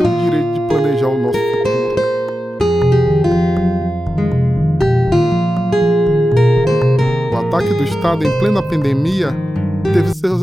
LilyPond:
\new Staff \with { instrumentName = "Steel-string acoustic guitar" } { \time 4/4 \key f \minor \tempo 4 = 95 << { f'4 aes'4 bes'8 c''8 c''4 | aes'8 g'8 f'2~ f'8 g'8 | f'4 aes'4 bes'8 c''8 bes'4 | aes'8 bes'8 c''2~ c''8 g'8 | } \\ { bes,2~ bes,8 bes4. | f,2~ f,8 aes4. | bes,2~ bes,8 bes8 c8 bes,8 | aes,2~ aes,8 ees8 g,8 aes,8 | } >> }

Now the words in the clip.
o direito de planejar o nosso futuro? O ataque do Estado em plena pandemia teve seus